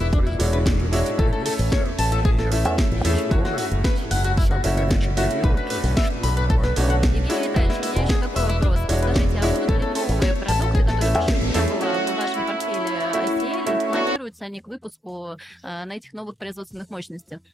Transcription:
Already playing: E1 G#3 D4 E4 F#4 B4
0.00 closed hi-hat
0.13 D4, kick, closed hi-hat
0.27 E4, closed hi-hat
0.39 E1 G#3 D4 E4 F#4 C#5, open hi-hat
0.53 B4, closed hi-hat
0.66 kick, snare, closed hi-hat
0.80 closed hi-hat
0.92 G#3 D4 E4 F#4 C#5, open hi-hat
1.06 closed hi-hat
1.18 A1 A3 C#4 E4 A4 C#5, kick, closed hi-hat
1.33 A4, closed hi-hat
1.46 A4, open hi-hat
1.59 A1, open hi-hat
1.72 C#5, kick, snare, closed hi-hat
1.86 closed hi-hat
1.99 A1 A5, open hi-hat
2.12 A4, closed hi-hat
2.25 G#4, kick, closed hi-hat
2.38 A4, snare, closed hi-hat
2.51 A3 C#4 E4 E5, open hi-hat
2.65 E2 E5, closed hi-hat
2.78 kick, snare, closed hi-hat
2.92 A1, closed hi-hat
3.04 E2 A3 C#4 E4 G#4 A4 E5, open hi-hat
3.18 closed hi-hat
3.30 F#1 A3 C#4 E4 F#4 C#5, kick, closed hi-hat
3.45 F#4, snare, closed hi-hat
3.58 F#4, open hi-hat
3.71 F#1, closed hi-hat
3.84 B4, kick, snare, closed hi-hat
3.98 closed hi-hat
4.11 F#1 F#5, open hi-hat
4.24 F#4, closed hi-hat
4.37 E4, kick, closed hi-hat
4.51 F#4, closed hi-hat
4.64 F#1 A3 C#4 E4 F#4 E5, open hi-hat
4.77 C#5, closed hi-hat
4.91 kick, snare, closed hi-hat
5.04 closed hi-hat
5.17 A3 C#4 E4 F#4 E5, open hi-hat
5.31 closed hi-hat
5.43 B1 A3 C#4 D4 F#4 B4, kick, closed hi-hat
5.57 B4, closed hi-hat
5.70 B4, open hi-hat
5.84 B1, open hi-hat
5.97 E5, kick, snare, closed hi-hat
6.10 closed hi-hat
6.23 B1 B5, open hi-hat
6.37 B4, closed hi-hat
6.50 A4, kick, closed hi-hat
6.63 B4, snare, closed hi-hat
6.76 B1 A3 C#4 D4 F#4 C#5, open hi-hat
6.90 F#5, closed hi-hat
7.03 kick, snare, closed hi-hat
7.17 closed hi-hat
7.29 G#3 D4 E4 F#4 C#5, open hi-hat
7.43 closed hi-hat
7.55 E1 G#3 D4 E4 F#4 B4, kick, closed hi-hat
7.70 E4, snare, closed hi-hat
7.83 E4, open hi-hat
7.96 E1, closed hi-hat
8.09 G#4, kick, snare, closed hi-hat
8.23 closed hi-hat
8.36 E1 E5, open hi-hat
8.49 E4, closed hi-hat
8.62 D4, kick, closed hi-hat
8.76 E4, closed hi-hat
8.88 E1 G#3 D4 E4 F#4 C#5, open hi-hat
9.03 B4, closed hi-hat
9.16 kick, snare, closed hi-hat
9.29 closed hi-hat
9.42 G#3 D4 E4 F#4 C#5, open hi-hat
9.56 closed hi-hat
9.68 A1 A3 C#4 E4 A4 C#5, kick, closed hi-hat
9.82 A4, closed hi-hat
9.95 A4, open hi-hat
10.09 A1, open hi-hat
10.22 C#5, kick, snare, closed hi-hat
10.36 closed hi-hat
10.48 A1 A5, open hi-hat
10.62 A4, closed hi-hat
10.75 G#4, kick, closed hi-hat
10.88 A4, snare, closed hi-hat
11.01 A3 C#4 E4 E5, open hi-hat
11.15 E2 E5, closed hi-hat
11.28 kick, snare, closed hi-hat
11.41 A1, closed hi-hat
11.54 E2 A3 C#4 E4 G#4 A4 E5, open hi-hat
11.68 closed hi-hat
11.80 A3 C#4 E4 F#4 C#5 C#6, closed hi-hat
11.94 closed hi-hat
12.07 closed hi-hat
12.21 closed hi-hat
12.34 E4, closed hi-hat
12.47 closed hi-hat
12.60 E4, closed hi-hat
12.74 closed hi-hat
12.87 closed hi-hat
13.00 closed hi-hat
13.13 A3 C#4 E4 F#4 E5, closed hi-hat
13.27 closed hi-hat
13.40 closed hi-hat
13.54 closed hi-hat
13.66 A3 C#4 E4 F#4 E5, closed hi-hat
13.80 closed hi-hat
13.92 B3 D4 F#4 A4 C#5, closed hi-hat
14.07 closed hi-hat

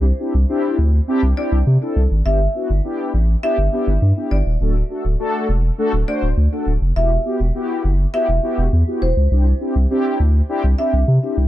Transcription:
Already playing: C2 C5
0.19 C4 D4 E4 G4
0.34 C2
0.49 C4 D4 E4 G4
0.78 D2
1.08 C4 D4 E4 G4
1.23 C2
1.37 C4 D4 E4 G4 D5
1.52 C2
1.67 C3
1.81 C4 D4 E4 A4
1.96 C2
2.11 G#1
2.25 G1 B3 D4 E4 G4 E5
2.55 B3 D4 E4 F#4
2.70 G1
2.84 B3 D4 E4 G4
3.14 A1
3.43 B3 D4 E4 G4 E5
3.58 G1
3.72 B3 D4 E4 G4
3.87 G1
4.02 G2
4.16 B3 D4 E4 G4
4.31 G1 D5
4.46 D#1
4.60 D1 A3 D4 F#4 A4
4.90 A3 D4 F#4 A4
5.05 D1
5.19 A3 D4 F#4 A4
5.49 E1
5.78 A3 D4 F#4 A4
5.93 D1
6.08 A3 D4 F#4 C5 D5
6.22 D1
6.37 D2
6.52 A3 D4 F#4 A4
6.67 D1
6.81 F1
6.96 E1 B3 E4 F#4 G4 E5
7.25 B3 E4 F#4 G4
7.40 E1
7.55 B3 E4 F#4 G4
7.84 F#1
8.13 B3 E4 F#4 G4 E5
8.29 E1
8.43 B3 E4 F#4 G4
8.58 E1
8.73 E2
8.87 B3 E4 F#4 G4
9.02 E1 C5
9.17 C#2
9.31 C2 C4 D4 E4 G4
9.60 C4 D4 E4 G4
9.76 C2
9.90 C4 D4 E4 G4
10.20 D2
10.49 C4 D4 E4 G4
10.64 C2
10.78 C4 D4 E4 G4 E5
10.93 C2
11.08 C3
11.22 C4 D4 E4 G4
11.37 C2

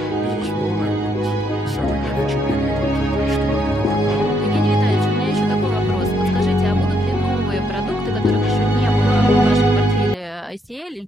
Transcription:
Already playing: G#1 G#2 B3 D#4 F#4 D#5 F#5
0.10 D#4 F#4 G#4 F#5
0.44 D#3 F#4 B4 G#5
0.79 D#4 G#4 F#5
1.14 F#4 B4 G#5
1.49 D#4 G#4 F#5
1.65 C#3
1.69 G#3
1.73 D#4
1.78 G#4
1.82 C#2 C#3 C#4 G#4 D#5
2.15 D#4 G#4 C#5 G#5
2.49 G#2 C#4 G#4 D#5
2.83 D#4 C#5 G#5
3.15 C#4 G#4 D#5
3.50 D#4 C#5 G#5
3.67 G#2
3.71 G#3
3.76 F#4
3.80 B4
3.84 G#1 G#2 G#3 G#4 G#5
4.20 B3 F#4 G#4 F#5
4.55 D#3 G#3 G#4 G#5
4.90 B3 F#4 F#5
5.26 G#3 G#4 G#5
5.62 B3 F#4 F#5
5.82 F#2
5.87 G#3
5.91 F#4
5.96 A#4
6.00 F#1 F#2 G#3 G#4 G#5
6.39 A#3 F#4 G#4 F#5
6.76 C#3 G#3 G#4 G#5
7.14 A#3 F#4 F#5
7.52 G#3 G#4 G#5
7.88 A#3 F#4 F#5
8.06 G#2
8.11 G#3
8.16 F#4
8.20 G#1 B4
8.24 G#2 B3 G#4 F#5
9.28 G#4 B4

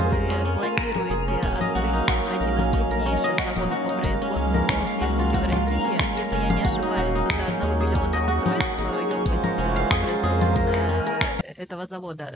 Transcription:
Already playing: F2 G#3 C#4 F4 G#4 A#4 C5 F5 G#5 A#5
0.12 A#4, kick, shaker
0.30 C#4, finger snap, shaker
0.45 C#4, shaker
0.63 F4, shaker
0.77 A#4, finger snap, kick, shaker
0.95 C#5, low conga, shaker
1.10 F1 G#4, shaker
1.28 C#4, shaker
1.41 D#1 F#3 A#3 C#4 D#5, kick, closed hi-hat, shaker
1.45 F5
1.61 D#5, closed hi-hat, low conga, shaker
1.75 A#1 F#4, shaker
1.93 D#4, shaker
2.08 A#1 F#4, finger snap, kick, closed hi-hat, shaker
2.26 D#4, closed hi-hat
2.40 A#1 A#4, shaker
2.59 C#4, low conga, shaker
2.73 C#4, kick, closed hi-hat, shaker
2.91 A#4, closed hi-hat, shaker
3.04 F#3 A#3 C#4 F5, shaker
3.24 D#5, shaker
3.38 F#4, finger snap, kick, closed hi-hat, shaker
3.56 D#1 D#4, closed hi-hat, low conga, shaker
3.71 F#4, shaker
3.89 D#4, closed hi-hat, shaker
4.02 F#1 G#3 A#3 C#4 A#4 F5 A#5, kick, closed hi-hat, shaker
4.06 F5
4.22 C#4, closed hi-hat, shaker
4.36 C#2 C#4, shaker
4.54 A#4, low conga, shaker
4.69 C#2 C#4, finger snap, kick, closed hi-hat, shaker
4.87 F5, closed hi-hat, shaker
5.01 C#2 F#4, shaker
5.19 F4, shaker
5.34 F#4, kick, closed hi-hat, shaker
5.52 F4, finger snap, closed hi-hat, low conga, shaker
5.65 G#3 A#3 C#4 A#4, shaker
5.69 F5
5.85 C#4, shaker
5.99 C#4, finger snap, kick, closed hi-hat, shaker
6.17 A#4, closed hi-hat, shaker
6.32 F#1 C#4, shaker
6.50 F5, closed hi-hat, low conga, shaker
6.63 G#1 F#3 A#3 C#4 D#4 F#4 G#4 F#5 C#6, kick, closed hi-hat, shaker
6.83 D#4, closed hi-hat, shaker
6.97 D#1 F#4, shaker
7.15 D#4, shaker
7.30 D#2 G#4, finger snap, kick, closed hi-hat, shaker
7.48 C#4, closed hi-hat, low conga
7.63 D#2 C#4, shaker
7.80 G#4, shaker
7.95 C#4, kick, closed hi-hat, shaker
8.13 D#5, closed hi-hat, shaker
8.25 F#3 A#3 C#4 F#4, shaker
8.29 D#4
8.46 D#4, low conga, shaker
8.60 F#4, finger snap, kick, closed hi-hat, shaker
8.78 G#1 D#4, closed hi-hat, shaker
8.93 G#4, shaker
9.11 C#4, closed hi-hat, shaker
9.24 A#1 G#3 C#4 A#4 C5 G#5 A#5, kick, closed hi-hat, shaker
9.28 F4
9.44 A#4, closed hi-hat, low conga, shaker
9.58 F1 C#4, shaker
9.76 F5, closed hi-hat, shaker
9.91 F2 G#4, finger snap, kick, closed hi-hat, shaker
10.09 F4, closed hi-hat, shaker
10.23 F2 G#4, shaker
10.41 F4, closed hi-hat, low conga, shaker
10.56 A#4, kick, closed hi-hat, shaker
10.74 C#4, finger snap, closed hi-hat, shaker
10.89 C#4, shaker
11.07 A#4, closed hi-hat, shaker
11.21 C#4, finger snap, kick, closed hi-hat, shaker

